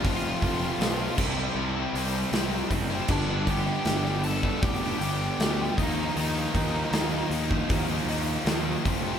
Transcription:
0.03 F1 F2 C3 F3 A3 C4 F4 F5, kick, open hi-hat
0.41 F1 F2 C3 F3 A3 C4 F4, kick, open hi-hat
0.78 B1 F2 C3 F3 A3 C4 F4, snare, open hi-hat
1.00 F3 A3 C4 F4
1.17 C2 C3 G3 C4 E4, kick, crash
1.37 G3 C4 E4
1.55 C2 C3 G3 C4 E4
1.76 G3 C4 E4
1.93 C2 C3 G3 C4, open hi-hat
1.98 E4
2.32 C2 C3 G3 C4 E4, snare, open hi-hat
2.52 G3 C4 E4
2.69 F#1 C3 G3 C4 E4, muted distorted electric guitar stroke, kick, open hi-hat
2.90 G3 C4 E4
3.08 G1 G2 D3 G3 B3 D4 D5, kick, crash
3.46 G2 D3 G3 B3 D4 G5, kick, open hi-hat
3.50 G4
3.85 G1 G2 D3 G3 B3 D4, snare, open hi-hat
4.04 G3 B3 D4, snare
4.24 G2 D3 G3 B3 D4 A4 A5, muted distorted electric guitar stroke, open hi-hat
4.43 G3 B3 D4, kick
4.62 F1 G2 D3 G3 B3 D4 G4 G5, kick, open hi-hat
4.82 G3 B3 D4
4.99 G1 G2 D3 G3 B3 G5, open hi-hat
5.03 D4 G4
5.39 D2 G2 D3 G3 B3 D4, snare, open hi-hat
5.59 G3 B3 D4
5.77 D#2 D#3 F3 A#3 D#4 D#5, kick, open hi-hat
5.83 D#4
5.96 F3 A#3 D#4
6.16 D#2 D#3 F3 A#3 D#4 D#5, open hi-hat
6.54 D#2 D#3 F3 A#3 D#4, kick, open hi-hat
6.91 D#2 D#3 F3, snare, open hi-hat
6.96 A#3 D#4
7.13 F3 A#3 D#4
7.30 D#2 D#3 F3 A#3, muted distorted electric guitar stroke, open hi-hat
7.35 D#4
7.51 F3 A#3 D#4, kick
7.69 D#2 D#3 F3 A#3 D#4, kick, open hi-hat
7.89 F3 A#3 D#4
8.05 D#2 D#3, open hi-hat
8.09 F3 A#3 D#4
8.45 D#2 D#3 F3 A#3 D#4, snare, open hi-hat
8.66 F3 A#3 D#4
8.85 F1 F2 C3 F3 A3 C4, kick, open hi-hat
9.05 F3 A3 C4

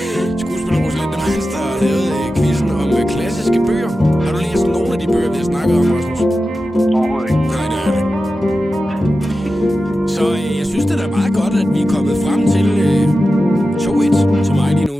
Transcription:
Already playing: F2 F3 A3 C4 F4 A4 C5
0.14 F3 A3 C4 A4
0.43 C4
0.68 D#2 G3 C4 G4
0.99 D#4
1.25 G3 C4 G4
1.55 D#4
1.81 G3 C4 G4
2.10 D#4
2.35 D2 A#3 F4 A#4
2.64 G3
2.89 A#3 F4 G4
3.17 G3
3.44 A#3 F4 G4
3.73 G3
4.00 D#2 G3
4.27 F3
4.54 G3 A#3 F4 G4
4.82 F3
5.08 G3 A#3 F4 G4
5.36 F3
5.62 F2 A3 C5
5.92 C4
6.19 A3 F4 C5
6.46 C4
6.74 A3 F4 C5
7.01 C4
7.29 D#2 G3 C4 G4
7.58 D#4
7.85 G3 C4 G4 C5
8.13 D#4
8.41 G3 C4 G4 C5
8.72 D#4
8.99 D2 A#3 F4 A#4
9.31 G3
9.60 G3 A#3 F4 A#4
9.90 G3
10.18 G3 A#3 F4 A#4
10.49 G3
10.76 G2 G3 A#3 D4 A#4
10.97 D4
11.16 G3
11.34 A3
11.53 G3
11.71 F3
11.90 G3
12.09 A#4
12.28 D4
12.46 G2
12.64 G3
12.83 D3
13.02 D#3
13.21 G3
13.39 F3
13.57 G3
13.76 A#4
13.93 D4
14.12 G2
14.31 G3
14.49 D3
14.67 D#3

